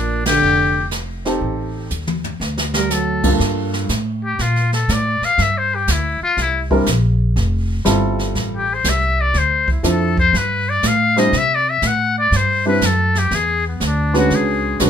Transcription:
Already playing: upright bass A#1, trombone A#2, muted trumpet D4
0.25 trombone D3, muted trumpet G4, snare, ride
0.42 upright bass F1, brush sweep
0.91 snare, hi-hat pedal
1.25 grand piano C4 D#4 G4 A4, snare
1.41 upright bass A1, brush sweep, kick
1.90 upright bass D#2, hi-hat pedal
2.07 mid tom
2.24 floor tom
2.40 upright bass D2, snare
2.58 snare
2.73 trombone G3, muted trumpet A#4, snare
2.90 trombone F#3, muted trumpet A4, snare, hi-hat pedal
3.24 grand piano G2 A#3 D4 F4 A4, kick, crash
3.40 upright bass G2, brush sweep, kick, snare
3.73 snare
3.89 upright bass A2, kick, snare, hi-hat pedal
4.25 muted trumpet G4
4.39 upright bass A#2, muted trumpet F4, brush sweep, kick, snare
4.56 snare
4.73 muted trumpet A4, snare
4.89 upright bass A2, kick, snare, hi-hat pedal
4.93 muted trumpet D5
5.21 muted trumpet F5, muted upright bass stroke, snare
5.38 upright bass G2, muted trumpet E5, brush sweep, kick, snare
5.58 muted trumpet C5
5.75 muted trumpet G4
5.87 upright bass D2, kick, snare, hi-hat pedal
5.92 muted trumpet E4
6.21 muted trumpet F4, muted upright bass stroke
6.37 upright bass C2, brush sweep, kick, snare
6.42 muted trumpet E4
6.70 grand piano G3 C4 D4 E4 A#4, kick
6.86 upright bass A#1, kick, snare, hi-hat pedal
7.36 upright bass F1, brush sweep, kick, snare
7.85 upright bass G1, grand piano G3 C4 E4 F4 A4, kick, snare, hi-hat pedal
8.19 snare
8.35 upright bass A1, brush sweep, kick, snare
8.57 muted trumpet G4
8.74 muted trumpet C5
8.84 upright bass C2, kick, snare, hi-hat pedal
8.90 muted trumpet E5
9.21 muted trumpet D5
9.34 upright bass D2, brush sweep, kick, snare
9.38 muted trumpet C5
9.68 muted trumpet E4, kick
9.83 upright bass F2, grand piano F3 C4 D4 E4 A4, kick, snare, hi-hat pedal
9.88 muted trumpet A4
10.17 muted trumpet C5, kick
10.33 upright bass G2, brush sweep, snare
10.37 muted trumpet B4
10.69 muted trumpet D5
10.83 upright bass A2, kick, snare, hi-hat pedal
10.87 muted trumpet F5
11.16 grand piano G3 C4 D4 E4 C5, muted trumpet D#5, snare
11.33 upright bass C3, brush sweep, kick, snare
11.38 muted trumpet E5
11.55 muted trumpet D5
11.70 muted trumpet E5
11.82 upright bass A2, kick, snare, hi-hat pedal
11.87 muted trumpet F#5
12.19 muted trumpet D5
12.32 upright bass G2, brush sweep, kick, snare
12.36 muted trumpet C5
12.66 grand piano G3 C4 D4 E4 B4, muted trumpet B4
12.81 upright bass F#2, kick, snare, hi-hat pedal
12.86 muted trumpet A4
13.15 muted trumpet G4, snare
13.31 upright bass E2, brush sweep, kick, snare
13.35 muted trumpet G#4
13.68 muted trumpet B3
13.80 upright bass D2, kick, snare, hi-hat pedal
13.86 muted trumpet D4
14.13 grand piano G#3 C#4 D4 F#4 B4, snare
14.17 muted trumpet F#4
14.30 upright bass C#2, brush sweep, kick, snare
14.35 muted trumpet G#4
14.79 upright bass B1, grand piano G#3 C#4 D4 F#4 B4, kick, snare, hi-hat pedal

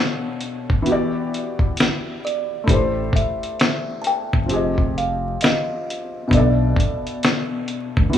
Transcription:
Already playing: felt piano B2 B3 D4 A4 C#5, kalimba F#5
0.41 closed hi-hat
0.70 kick
0.82 felt piano E3 B3, closed hi-hat
0.87 felt piano F#4 G4
0.92 felt piano D5
1.34 closed hi-hat
1.59 kick
1.77 snare, closed hi-hat
2.25 kalimba D5, closed hi-hat
2.64 felt piano A3 E4, kick
2.68 analog synth bass A1, felt piano G4 A4, kalimba C5, closed hi-hat
2.74 felt piano C5
3.13 kalimba E5, kick, closed hi-hat
3.43 closed hi-hat
3.60 snare, closed hi-hat
4.02 kalimba A5, closed hi-hat
4.07 kalimba G5
4.33 analog synth bass G1, kick
4.46 felt piano F3 C4, closed hi-hat
4.50 analog synth bass F1, felt piano G4 G#4
4.56 felt piano D#5
4.78 kick
4.98 kalimba F5, closed hi-hat
5.41 kalimba D#5, snare, closed hi-hat
5.90 closed hi-hat
6.27 analog synth bass B1, felt piano B2 B3, kalimba E5, kick
6.33 felt piano D4 A4, kalimba D5, closed hi-hat
6.37 felt piano D5
6.76 kick, closed hi-hat
7.07 closed hi-hat
7.23 snare, closed hi-hat
7.68 closed hi-hat
7.97 analog synth bass C#2, kick
8.10 felt piano E3 B3, closed hi-hat
8.14 analog synth bass E2, felt piano F#4

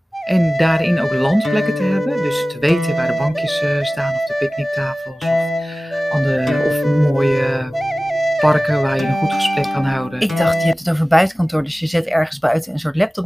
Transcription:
0.13 dizi G5
0.23 dizi E5
0.77 dizi E5
0.84 dizi D5
1.32 dizi E5
1.45 guzheng D3, dizi D5
1.80 dizi B4
2.08 dizi B4
2.68 guzheng E3, dizi E5
3.34 dizi D5 E5
3.48 dizi D5
3.82 dizi E5
3.98 dizi E5
4.29 dizi D5
4.51 dizi E5
4.61 dizi D5
5.21 guzheng E3
5.26 dizi E5
5.91 dizi D5
6.38 dizi E5
6.47 guzheng D3
6.52 dizi D5
6.83 dizi B4
7.14 dizi B4
7.73 dizi E5
7.81 dizi G5
7.91 dizi E5
7.98 dizi G5
8.10 dizi E5
8.39 dizi D5
8.46 dizi E5
8.52 dizi D5
8.70 dizi E5
8.85 dizi D5
8.99 guzheng G3, dizi G5
9.32 guzheng D4
9.65 guzheng G4
10.29 guzheng E3
10.34 dizi E5

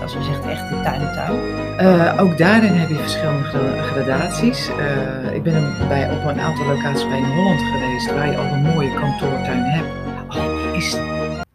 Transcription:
Already playing: cello section B2, oboe B4, flute section B4, trumpet section B4, violin section B5
0.11 double bass section F#1, trombone section C#3 F#3, cello section C#3, viola section A#3 C#4, french horn section A#3 A#4, violin section F#4 A#4 C#6, oboe C#5, trumpet section C#5, flute section C#5
0.42 cello section F#3, viola section A#3 C#4, violin section F#4 A#4 F#6, trumpet section F#5, flute section F#5, oboe F#5
0.71 double bass section F#1, viola section A#3 C#4, violin section F#4 A#4
0.99 cello section F3, viola section A#3 C#4, violin section F#4 A#4 F6, trumpet section F5, oboe F5, flute section F5
1.27 double bass section G#1, trombone section B2 D#3, cello section D#3, viola section G#3 B3, french horn section B3 G#4, violin section D#4 B4 D#6, oboe D#5, trumpet section D#5, flute section D#5
1.56 viola section G#3 B3, violin section D#4 B4
1.84 double bass section G#1, cello section D#3, viola section G#3 B3, violin section D#4 B4 D#6, trumpet section D#5, flute section D#5, oboe D#5
2.13 viola section G#3 B3, violin section D#4 B4
2.40 double bass section G#1, trombone section B2 D#3, cello section F3, viola section G#3 B3, french horn section B3 G#4, violin section D#4 B4 F6, trumpet section F5, oboe F5, flute section F5
2.69 viola section G#3 B3, violin section D#4 B4
2.97 double bass section G#1, cello section D#3, viola section G#3 B3, violin section D#4 B4 D#6, oboe D#5, trumpet section D#5, flute section D#5
3.26 viola section G#3 B3, violin section D#4 B4
3.52 double bass section G#1, trombone section B2 D#3, cello section D#3, viola section G#3 B3, french horn section B3 G#4, violin section D#4 B4 D#6, trumpet section D#5, oboe D#5, flute section D#5
3.82 viola section G#3 B3, violin section D#4 B4
4.10 double bass section G#1, cello section F3, viola section G#3 B3, violin section D#4 B4 F6, trumpet section F5, flute section F5, oboe F5
4.29 cello section D#3, flute section D#5, trumpet section D#5, oboe D#5, violin section D#6
4.39 viola section G#3 B3, violin section D#4 B4
4.47 cello section C#3, flute section C#5, trumpet section C#5, oboe C#5, violin section C#6
4.67 double bass section G#1, trombone section B2 D#3, cello section D#3, viola section G#3 B3, french horn section B3 G#4, violin section D#4 B4 D#6, trumpet section D#5, oboe D#5, flute section D#5
4.96 viola section G#3 B3, violin section D#4 B4
5.24 double bass section G#1, viola section G#3 B3, violin section D#4 B4
5.52 cello section F3, viola section G#3 B3, violin section D#4 B4 F6, trumpet section F5, oboe F5, flute section F5
5.79 double bass section F#1, timpani F#2, trombone section C#3 F#3, cello section F#3, french horn section A#3 A#4, viola section A#3 C#4, violin section F#4 A#4 F#6, trumpet section F#5, flute section F#5, oboe F#5
6.08 viola section A#3 C#4, violin section F#4 A#4
6.36 double bass section F#1, viola section A#3 C#4, cello section A#3, violin section F#4 A#4 A#6, trumpet section A#5, flute section A#5, oboe A#5
6.55 cello section B3, trumpet section B5, oboe B5, flute section B5, violin section B6
6.65 viola section A#3 C#4, violin section F#4 A#4
6.74 cello section A#3, trumpet section A#5, oboe A#5, flute section A#5, violin section A#6
6.93 double bass section F#1, trombone section C#3 F#3, french horn section A#3 A#4, cello section A#3, viola section A#3 C#4, violin section F#4 A#4 A#6, trumpet section A#5, oboe A#5, flute section A#5
7.22 viola section A#3 C#4, violin section F#4 A#4
7.50 double bass section F#1, viola section A#3 C#4, violin section F#4 A#4
7.79 viola section A#3 C#4, violin section F#4 A#4
8.06 double bass section F#1, trombone section C#3 F#3, cello section F#3, french horn section A#3 A#4, viola section A#3 C#4, violin section F#4 A#4 F#6, oboe F#5, trumpet section F#5, flute section F#5
8.36 viola section A#3 C#4, violin section F#4 A#4
8.64 double bass section F#1, cello section F#3, viola section A#3 C#4, violin section F#4 A#4 F#6, trumpet section F#5, oboe F#5, flute section F#5
8.82 cello section A#3, oboe A#5, flute section A#5, trumpet section A#5, violin section A#6
8.92 viola section A#3 C#4, violin section F#4 A#4
9.02 cello section G#3, oboe G#5, trumpet section G#5, flute section G#5, violin section G#6
9.20 double bass section F#1, trombone section C#3 F#3, cello section F#3, viola section A#3 C#4, french horn section A#3 A#4, violin section F#4 A#4 F#6, flute section F#5, trumpet section F#5, oboe F#5
9.49 viola section A#3 C#4, violin section F#4 A#4
9.77 double bass section F#1, cello section C#3, viola section A#3 C#4, violin section F#4 A#4 C#6, trumpet section C#5, flute section C#5, oboe C#5
10.06 viola section A#3 C#4, violin section F#4 A#4
10.34 double bass section D#2, trombone section D#3 F#3, cello section D#3, french horn section A#3 A#4, viola section A#3 D#4, violin section F#4 A#4 D#6, oboe D#5, trumpet section D#5, flute section D#5
10.63 viola section A#3 D#4, violin section F#4 A#4
10.91 double bass section D#2, cello section D#3, viola section A#3 D#4, violin section F#4 A#4 D#6, trumpet section D#5, oboe D#5, flute section D#5
11.19 viola section A#3 D#4, violin section F#4 A#4
11.35 cello section F3, trumpet section F5, oboe F5, flute section F5, violin section F6

